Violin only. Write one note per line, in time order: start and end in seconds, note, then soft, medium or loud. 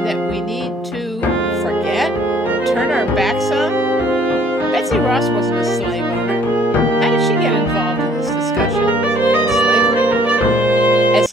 0.00 0.26 F5 medium
1.22 1.65 F5 medium
1.69 1.84 G#5 medium
1.84 1.92 G5 medium
2.15 2.47 G#5 medium
2.46 2.61 A#5 medium
2.62 2.76 C6 medium
2.76 2.91 A#5 medium
2.92 3.07 G5 medium
3.07 3.67 G#5 medium
3.69 3.99 G5 medium
3.99 4.62 F5 medium
4.61 4.90 D#5 medium
4.91 5.51 D5 medium
5.52 5.68 D#5 medium
5.67 5.81 G5 medium
5.82 5.88 F5 medium
5.98 6.14 D#5 medium
6.13 6.30 F5 medium
6.28 6.42 G5 medium
6.43 6.73 G#5 medium
6.74 7.34 G5 medium
7.36 7.53 F5 medium
7.51 7.68 D5 medium
7.66 7.96 D#5 medium
7.97 8.12 D5 medium
8.12 8.27 C5 medium
8.28 8.59 D5 medium
8.57 8.73 G5 medium
8.73 8.88 G#5 medium
8.88 8.94 A#5 medium
9.04 9.18 D6 medium
9.19 9.36 C6 medium
9.34 9.50 D#6 medium
9.49 9.95 D6 medium
9.95 10.10 C6 medium
10.10 10.25 A#5 medium
10.25 10.40 D6 medium
10.40 11.26 C6 loud